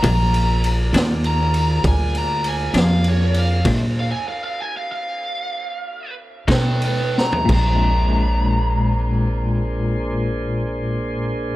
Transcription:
<<
  \new Staff \with { instrumentName = "Lead electric guitar" } { \time 12/8 \key bes \mixolydian \tempo 4. = 63 bes''4 r4 bes''4 aes''8 bes''8 aes''8 f''8 des''8 f''8 | r8 f''16 aes''16 f''16 f''16 aes''16 f''16 f''2 r8 <b' g''>8 <b' g''>8 bes''8 | bes''1. | }
  \new Staff \with { instrumentName = "Tonewheel organ" } { \time 12/8 \key bes \mixolydian <bes f' aes' d''>1. | <bes d' aes' c''>4 r2. r8 <b dis' a' cis''>4. | <bes d' aes' c''>1. | }
  \new Staff \with { instrumentName = "Clean electric guitar" } { \clef bass \time 12/8 \key bes \mixolydian <bes, f aes d'>8 r4 <bes, f aes d'>8 r2 r8 <bes, f aes d'>8 r4 | <bes, aes c' d'>8 r1 <b, a cis' dis'>8 r4 | <bes, aes c' d'>1. | }
  \new Staff \with { instrumentName = "Upright bass" } { \clef bass \time 12/8 \key bes \mixolydian bes,,4. ees,4. d,4. f,4. | bes,4 r2. r8 b,4. | bes,,1. | }
  \new DrumStaff \with { instrumentName = "Drums" } \drummode { \time 12/8 <bd cymr>8 cymr8 cymr8 <cymr sn>8 cymr8 cymr8 <bd cymr>8 cymr8 cymr8 <cymr sn>8 cymr8 cymr8 | <cymc bd cymr>4. r4. r4. <bd cymr sn>8 cymr8 sn16 tomfh16 | <cymc bd>4. r4. r4. r4. | }
>>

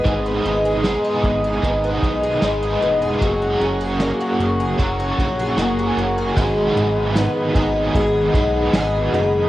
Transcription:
<<
  \new Staff \with { instrumentName = "Tonewheel organ" } { \time 4/4 \key fis \mixolydian \tempo 4 = 76 << { <dis'' b'' dis'''>1 | <fis'' ais'' cis'''>1 | \key gis \minor <dis'' fis'' b''>1 | } \\ { gis'1~ | gis'1 | gis'1 | } >> }
  \new Staff \with { instrumentName = "Twelve-string acoustic guitar" } { \time 4/4 \key fis \mixolydian gis,16 b16 dis'16 gis'16 gis16 dis'16 b16 gis'16 gis,16 b16 dis'16 gis'16 gis16 dis'16 b16 gis'16 | fis16 cis'16 fis'16 gis'16 ais16 fis'16 cis'16 gis'16 fis16 cis'16 fis'16 gis'16 ais16 fis'16 cis'16 gis'16 | \key gis \minor gis,8 dis'8 b8 dis'8 gis'8 dis'8 gis'8 dis'8 | }
  \new Staff \with { instrumentName = "Overdriven electric guitar" } { \time 4/4 \key fis \mixolydian <gis, dis gis b dis' gis'>4 <gis b dis' gis'>4 <gis, dis gis b dis' gis'>4 <gis b dis' gis'>4 | <fis ais cis' fis' gis'>2 <fis ais cis' fis' gis'>4 <ais cis' fis' gis'>4 | \key gis \minor <gis, dis fis b dis' gis'>4. <fis b dis' gis'>4 <fis b dis' gis'>4. | }
  \new Staff \with { instrumentName = "Analog synth bass" } { \clef bass \time 4/4 \key fis \mixolydian gis,,8 gis,,8. r16 gis,,8 gis,,8 b,,8 gis,,8 e,,8 | fis,,8 fis,,8. r16 fis,,8 fis,,8 ais,,8 fis,,8 fis,,8 | \key gis \minor gis,,8 gis,,8. r16 gis,,8 gis,,8 b,,8 gis,,8 fis,,8 | }
  \new DrumStaff \with { instrumentName = "Drums" } \drummode { \time 4/4 <hh bd>4 <hh sn>8 bd8 <hh bd>8 bd8 <hh sn>4 | <hh bd>4 <hh sn>4 <hh bd>8 bd8 <hh sn>4 | <cymc bd>4 <hh sn tamb>8 bd8 <hh bd>8 bd8 <hh sn tamb>4 | }
>>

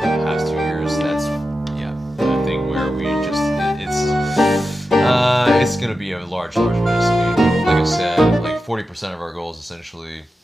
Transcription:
<<
  \new Staff \with { instrumentName = "Bandoneon" } { \time 4/4 \key g \minor \tempo 4 = 110 g''8 fis''8 g''8 d''4 r4. | r4 c''8 ees''8 d''8 g''8 fis''4 | <d'' g'' bes''>8 r8 <d'' g'' bes''>8 r8 <d'' g'' bes''>8 r4. | \key bes \major r8 f''4 bes''8 ges''8 f''8 ees''16 d''16 ees''8 | }
  \new Staff \with { instrumentName = "Violin section" } { \time 4/4 \key g \minor g'8 fis'8 g'8 d'4 r4. | r4 c'8 ees'8 d'8 g'8 fis'4 | <d' g' bes'>8 r8 <d' g' bes'>8 r8 <d' g' bes'>8 r4. | \key bes \major r8 f'4 bes'8 ges'8 f'8 ees'16 d'16 ees'8 | }
  \new Staff \with { instrumentName = "String section" } { \time 4/4 \key g \minor r1 | r1 | r1 | \key bes \major <bes d' f'>4. <bes d' f'>8 <bes ees' ges'>8 r8 <bes ees' ges'>8 r8 | }
  \new Staff \with { instrumentName = "Nylon-string guitar" } { \time 4/4 \key g \minor <ees g bes ees' g'>2 r2 | <c ees g c' g'>2 r2 | <g bes d'>8 r8 <g bes d'>8 r8 <g bes d'>8 r4. | \key bes \major <f bes d' f'>8 r4 <ees bes ees' ges' bes'>8 r4 <ees bes ees' ges' bes'>8 r8 | }
  \new Staff \with { instrumentName = "Double bass" } { \clef bass \time 4/4 \key g \minor ees,2 d,2 | c,2 d,4 d,4 | g,,8 r8 g,,8 r8 g,,8 r4. | \key bes \major bes,,4. f,,8 ees,8 r8 bes,,8 r8 | }
>>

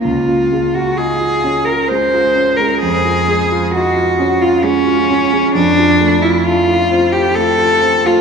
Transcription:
<<
  \new Staff \with { instrumentName = "Cello" } { \time 3/4 \key des \major \tempo 4 = 65 f'8. ges'16 aes'8. bes'16 c''8. bes'16 | aes'4 ges'8. f'16 des'4 | \key f \major d'8. e'16 f'8. g'16 a'8. f'16 | }
  \new Staff \with { instrumentName = "Grand piano" } { \time 3/4 \key des \major des,16 f'16 aes16 f'16 ees'16 f'16 des'16 f'16 aes16 f'16 des'16 aes16 | f,16 f'16 aes16 f'16 ees'16 f'16 des'16 f'16 aes16 f'16 des'16 aes16 | \key f \major f,16 f'16 a16 f'16 e'16 f'16 c'16 f'16 a16 f'16 c'16 a16 | }
>>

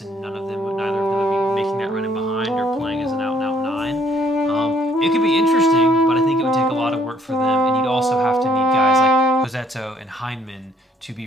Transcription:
\new Staff \with { instrumentName = "French horn" } { \time 4/4 \key c \lydian \tempo 4 = 51 g4. a8 b16 d'16 c'8 d'4 | e'4~ e'16 c'16 d'16 r16 c'8 b8 c'4 | }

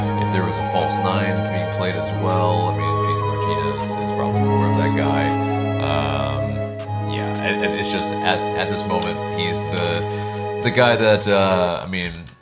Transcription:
<<
  \new Staff \with { instrumentName = "Flute" } { \time 4/4 \key gis \minor \tempo 4 = 102 ais''4 gis''8. g''16 dis''2 | gis''4 cis'''8. b''16 b''8. ais''16 gis''8. fis''16 | ais''8. r16 gis''8. fis''16 e''2 | gis''1~ |
gis''1 | }
  \new Staff \with { instrumentName = "Violin section" } { \time 4/4 \key gis \minor g''1 | dis''1 | e''2.~ e''8 r8 | dis''1~ |
dis''1 | }
  \new Staff \with { instrumentName = "Violin section" } { \time 4/4 \key gis \minor cis''1 | b'1 | cis''2.~ cis''8 r8 | b'1~ |
b'1 | }
  \new Staff \with { instrumentName = "Viola section" } { \time 4/4 \key gis \minor ais'1 | gis'1~ | gis'2.~ gis'8 r8 | gis'1~ |
gis'1 | }
  \new Staff \with { instrumentName = "Harp" } { \time 4/4 \key gis \minor << { r1 | r1 | r1 | <gis, gis dis' b' dis''>1~ |
<gis, gis dis' b' dis''>1 | } \\ { <gis, g dis' cis'' dis''>1 | <gis, gis dis' b'>1 | <gis, gis cis' cis''>1~ | <gis, gis cis' cis''>1~ |
<gis, gis cis' cis''>1 | } >> }
  \new Staff \with { instrumentName = "Cello section" } { \clef bass \time 4/4 \key gis \minor gis,1 | gis,1~ | gis,2.~ gis,8 r8 | gis,1~ |
gis,1 | }
>>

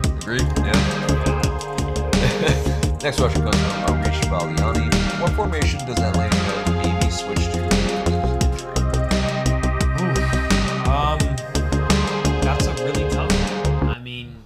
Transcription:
<<
  \new Staff \with { instrumentName = "Analog synth pad" } { \time 4/4 \key bes \mixolydian \tempo 4 = 86 << { <d aes' c''>1 | <ees g' f''>1 | <f aes' f''>1 | <c g' ees''>1 |
<d aes' c''>1 | } \\ { bes1~ | bes1 | c'1~ | c'1 |
bes1 | } >> }
  \new Staff \with { instrumentName = "Analog synth bass" } { \clef bass \time 4/4 \key bes \mixolydian d,16 r16 d,16 d,16 d,16 r16 d,16 d,16 d,16 r16 d,16 d,16 d,,16 r16 d,16 d,16 | ees,16 r16 ees,16 ees,16 ees,16 r16 ees,16 ees,16 ees,16 r16 ees,16 ees,16 ees,,16 r16 ees,16 ees,16 | f,16 r16 f,16 f,16 f,16 r16 f,16 f,16 f,16 r16 f,16 f,16 f,,16 r16 f,16 c,16 | c,16 r16 c,16 c,16 c,16 r16 c,16 c,16 c,16 r16 c,16 c,16 g,,16 r16 c,16 c,16 |
d,16 r16 d,16 d,16 d,16 r16 d,16 d,16 d,16 r16 d,16 d,16 d,,16 r16 d,16 d,16 | }
  \new DrumStaff \with { instrumentName = "Drums" } \drummode { \time 4/4 <hh bd>16 hh16 hh16 hh16 <hh sn>16 hh16 hh16 hh16 <hh bd>16 hh16 <hh bd>16 hh16 <hh sn>16 hh16 hh8 | <hh bd>16 hh16 hh16 hh16 <hh sn>16 hh16 hh16 hh16 <hh bd>16 hh16 hh16 hh16 <hh sn>16 hh16 <hh bd>8 | <hh bd>16 hh16 hh16 hh16 <hh sn>16 hh16 hh16 hh16 <hh bd>16 hh16 <hh bd>16 hh16 <hh sn>16 hh16 hh8 | <hh bd>16 hh16 hh16 hh16 <hh sn>16 hh16 hh16 hh16 <hh bd>16 hh16 hh16 hh16 <hh sn>16 hh16 <hh bd>8 |
<hh bd>16 hh16 hh16 hh16 <hh sn>16 hh16 hh16 hh16 <hh bd>16 hh16 <hh bd>16 hh16 <hh sn>16 hh16 hh8 | }
>>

